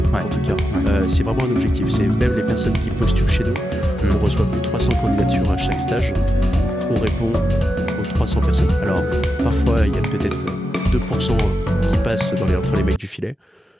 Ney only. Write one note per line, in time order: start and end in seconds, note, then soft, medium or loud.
2.21 2.71 B4 loud
2.96 3.04 B4 medium
3.02 3.28 A4 medium
3.29 3.54 B4 medium
3.56 4.06 C#5 loud
4.92 5.42 F5 loud
5.46 6.02 F#5 loud
6.00 6.43 C#5 medium
6.54 6.60 F5 medium
6.59 7.04 D5 medium
7.34 7.40 D5 loud
7.39 7.63 C#5 loud
7.62 8.16 B4 loud
8.43 8.48 B4 medium
8.47 8.72 A4 medium
8.70 9.51 B4 loud
9.51 9.57 A4 medium
9.78 10.28 G#4 medium
11.13 11.68 A4 medium
11.67 11.95 B4 medium
11.94 12.50 C#5 loud
12.48 12.91 A4 medium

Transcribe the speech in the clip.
En tout cas, euh, c'est vraiment un objectif. C'est même les personnes qui postulent chez nous. Hmm. On reçoit plus de 300 candidatures à chaque stage. On répond aux 300 personnes. Alors, parfois, il y a peut-être 2% qui passent dans les, entre les mails du filet,